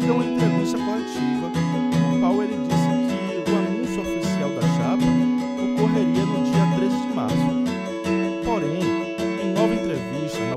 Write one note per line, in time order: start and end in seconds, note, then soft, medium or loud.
0.00 0.20 C#3 medium
0.00 0.20 E3 medium
0.00 0.21 B3 medium
0.00 0.21 E4 medium
0.00 0.18 G#4 medium
0.00 0.20 B4 medium
0.19 0.38 B3 medium
0.19 0.38 E4 medium
0.19 0.39 G#4 medium
0.19 0.39 B4 medium
0.38 0.58 C#3 medium
0.38 0.58 E3 medium
0.38 0.59 B3 loud
0.38 0.58 E4 medium
0.38 0.56 G#4 medium
0.38 0.57 B4 loud
0.57 0.75 B3 soft
0.57 0.77 E4 medium
0.57 0.77 G#4 medium
0.57 0.78 B4 medium
0.76 0.96 B3 medium
0.76 0.96 D#4 medium
0.76 0.97 F#4 medium
0.76 0.94 G#4 medium
0.96 1.15 D#4 medium
0.96 1.14 F#4 soft
0.96 1.16 G#4 medium
1.15 1.35 B3 medium
1.15 1.35 D#4 medium
1.15 1.35 F#4 medium
1.15 1.33 G#4 medium
1.35 1.55 D#4 soft
1.35 1.55 F#4 soft
1.35 1.54 G#4 soft
1.54 1.74 C#3 medium
1.54 1.73 E3 medium
1.54 1.73 B3 medium
1.54 1.74 C#4 medium
1.54 1.72 G#4 medium
1.54 1.71 C#5 loud
1.72 1.92 B3 medium
1.72 1.91 C#4 medium
1.72 1.92 G#4 medium
1.72 1.92 C#5 medium
1.92 2.12 C#3 loud
1.92 2.12 E3 loud
1.92 2.12 B3 loud
1.92 2.12 C#4 medium
1.92 2.11 G#4 loud
1.92 2.09 C#5 loud
2.11 2.30 B3 medium
2.11 2.29 C#4 soft
2.11 2.31 G#4 medium
2.11 2.31 C#5 medium
2.30 2.51 B3 medium
2.30 2.50 C#4 medium
2.30 2.50 G#4 medium
2.30 2.49 C#5 medium
2.50 2.70 B3 soft
2.50 2.70 C#4 soft
2.50 2.70 G#4 medium
2.50 2.70 C#5 medium
2.70 2.89 C#3 medium
2.70 2.89 E3 medium
2.70 2.90 B3 medium
2.70 2.89 C#4 loud
2.70 2.89 G#4 loud
2.70 2.88 C#5 loud
2.89 3.09 B3 medium
2.89 3.08 C#4 soft
2.89 3.09 G#4 medium
2.89 3.08 C#5 medium
3.08 3.28 F#3 medium
3.08 3.27 A3 medium
3.08 3.28 E4 medium
3.08 3.27 A4 medium
3.08 3.25 C#5 medium
3.26 3.46 E4 soft
3.26 3.46 A4 medium
3.26 3.46 C#5 medium
3.46 3.66 F#3 loud
3.46 3.65 A3 medium
3.46 3.66 E4 loud
3.46 3.65 A4 loud
3.46 3.63 C#5 medium
3.65 3.84 E4 soft
3.65 3.85 A4 medium
3.65 3.84 C#5 medium
3.83 4.03 F#3 medium
3.83 4.04 E4 medium
3.83 4.05 A4 medium
3.83 4.03 C#5 medium
4.04 4.23 E4 soft
4.04 4.24 A4 medium
4.04 4.23 C#5 medium
4.23 4.42 F#3 medium
4.23 4.42 A3 medium
4.23 4.43 E4 medium
4.23 4.42 A4 medium
4.23 4.41 C#5 loud
4.42 4.62 E4 soft
4.42 4.62 A4 medium
4.42 4.61 C#5 medium
4.61 4.80 C#3 medium
4.61 4.80 E3 medium
4.61 4.81 B3 loud
4.61 4.81 C#4 medium
4.61 4.80 G#4 medium
4.61 4.78 C#5 medium
4.80 5.00 B3 medium
4.80 5.00 C#4 medium
4.80 5.00 G#4 medium
4.80 4.99 C#5 medium
5.00 5.19 C#3 loud
5.00 5.19 E3 medium
5.00 5.20 B3 loud
5.00 5.20 C#4 medium
5.00 5.19 G#4 medium
5.00 5.17 C#5 loud
5.19 5.38 B3 medium
5.19 5.37 C#4 medium
5.19 5.39 G#4 medium
5.19 5.38 C#5 medium
5.38 5.58 B3 medium
5.38 5.57 C#4 medium
5.38 5.57 G#4 medium
5.38 5.56 C#5 medium
5.57 5.77 B3 soft
5.57 5.77 C#4 soft
5.57 5.77 G#4 medium
5.57 5.76 C#5 medium
5.77 5.96 C#3 medium
5.77 5.96 E3 medium
5.77 5.95 B3 loud
5.77 5.96 C#4 medium
5.77 5.94 G#4 medium
5.77 5.93 C#5 medium
5.94 6.15 B3 soft
5.94 6.14 C#4 soft
5.94 6.14 G#4 medium
5.94 6.14 C#5 medium
6.14 6.34 C#3 medium
6.14 6.33 E3 medium
6.14 6.34 B3 loud
6.14 6.34 C#4 medium
6.14 6.34 G#4 medium
6.14 6.32 C#5 loud
6.34 6.53 B3 medium
6.34 6.53 C#4 medium
6.34 6.53 G#4 medium
6.34 6.53 C#5 medium
6.53 6.72 C#3 medium
6.53 6.72 E3 medium
6.53 6.72 B3 loud
6.53 6.72 C#4 medium
6.53 6.71 G#4 loud
6.53 6.70 C#5 medium
6.71 6.90 B3 soft
6.71 6.89 C#4 soft
6.71 6.91 G#4 medium
6.71 6.90 C#5 medium
6.90 7.10 B3 medium
6.90 7.10 C#4 medium
6.90 7.09 G#4 medium
6.90 7.07 C#5 medium
7.09 7.28 B3 medium
7.09 7.28 C#4 soft
7.09 7.29 G#4 medium
7.09 7.28 C#5 medium
7.28 7.48 C#3 medium
7.28 7.48 E3 medium
7.28 7.48 B3 loud
7.28 7.48 C#4 loud
7.28 7.47 G#4 loud
7.28 7.46 C#5 medium
7.47 7.67 B3 soft
7.47 7.66 C#4 soft
7.47 7.67 G#4 soft
7.47 7.67 C#5 soft
7.66 7.86 F#3 medium
7.66 7.85 A3 medium
7.66 7.86 E4 medium
7.66 7.86 A4 loud
7.66 7.84 C#5 medium
7.85 8.04 E4 medium
7.85 8.05 A4 medium
7.85 8.05 C#5 medium
8.04 8.24 F#3 medium
8.04 8.24 A3 medium
8.04 8.25 E4 medium
8.04 8.23 A4 medium
8.04 8.22 C#5 medium
8.23 8.42 E4 soft
8.23 8.43 A4 medium
8.23 8.43 C#5 medium
8.42 8.62 F#3 medium
8.42 8.62 E4 medium
8.42 8.62 A4 medium
8.42 8.60 C#5 medium
8.61 8.81 E4 soft
8.61 8.81 A4 soft
8.61 8.81 C#5 medium
8.80 9.00 F#3 medium
8.80 9.00 A3 medium
8.80 9.01 E4 loud
8.80 9.00 A4 loud
8.80 8.98 C#5 loud
8.99 9.18 E4 soft
8.99 9.18 A4 medium
8.99 9.19 C#5 medium
9.18 9.38 F#3 medium
9.18 9.38 A3 medium
9.18 9.39 E4 medium
9.18 9.38 A4 medium
9.18 9.36 C#5 medium
9.37 9.56 E4 medium
9.37 9.56 A4 medium
9.37 9.57 C#5 medium
9.56 9.76 F#3 medium
9.56 9.76 A3 medium
9.56 9.76 E4 loud
9.56 9.76 A4 loud
9.56 9.74 C#5 loud
9.75 9.94 E4 soft
9.75 9.95 A4 medium
9.75 9.95 C#5 medium
9.94 10.14 F#3 medium
9.94 10.15 E4 medium
9.94 10.14 A4 medium
9.94 10.12 C#5 medium
10.13 10.33 E4 medium
10.13 10.34 A4 medium
10.13 10.33 C#5 medium
10.33 10.53 F#3 medium
10.33 10.52 A3 medium
10.33 10.53 E4 loud
10.33 10.53 A4 medium
10.33 10.51 C#5 loud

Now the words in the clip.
deu uma entrevista coletiva no qual ele disse que o anúncio oficial da chapa ocorreria no dia 13 de março. Porém, em nova entrevista na